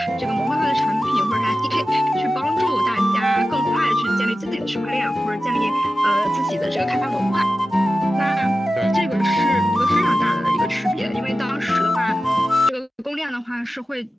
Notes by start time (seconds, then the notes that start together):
Already playing: F2 F5
0.07 E3 A3 C4
0.21 C3 G5
0.36 E3 A3 C4
0.47 A5
0.61 C4 F#4 A4
0.77 D3
1.02 C4 F#4 A4 D6
1.31 A2 C6
1.46 C4 F#4 A4
1.71 C4 F#4 A4 C6
1.86 D3 C4 F#4 A4 A5
2.13 C4 F#4 A4 F#5
2.41 A2 A5
2.56 C4 F#4 A4
2.67 C6
2.96 G3 A#3 F4 A4 D6
3.22 G5
3.36 A#3 F4 A4
3.50 D3 A#5
3.66 A#3 F4 A4
3.76 D6
4.04 G3 A#3 F4 A4 F6
4.46 A#3 F4 A4
4.60 D3
4.75 A#3 F4 A4
4.87 G#5
5.15 E3 C4 D4 G#4
5.41 B5
5.54 C4 D4 G#4
5.69 C6
5.84 C4 D4 G#4
5.95 C6
6.23 E3 C4 D4 G#4 B5
6.49 D5
6.63 C4 D4 G#4
6.77 B2 F#5
6.93 C4 D4 G#4
7.04 G#5
7.18 G3 C4 E4
7.31 A2 C6
7.58 C6
7.71 G3 C4 E4 A#5
7.86 E3 A5
8.01 G3 C4 E4
8.12 G5
8.42 A2 G3 C4 E4
8.66 E5
8.81 G3 C4 E4
8.94 E3 A5
9.11 G3 C4 E4
9.20 A#5
9.36 F3 A#3 D4
9.51 G2
9.76 D6
9.89 F3 A#3 D4
10.03 D3 C6
10.19 F3 A#3 D4
10.43 C6
10.58 C3 G#3 A#3 E4 A#5
10.85 F#5
10.99 G#3 A#3 E4
11.14 C3 G#5
11.28 G#3 A#3 E4
11.67 F3 A3 C4 E4 E6
11.95 A5
12.07 A3 C4 E4
12.23 C3 C6
12.37 A3 C4 E4
12.49 E6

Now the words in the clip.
这个模块化的产品，或者是 SDK，去帮助大家更快的去建立自己的区块链，或者建立呃自己的这个开发模块。那这个是一个非常大的一个区别，因为当时的话，这个公链的话是会。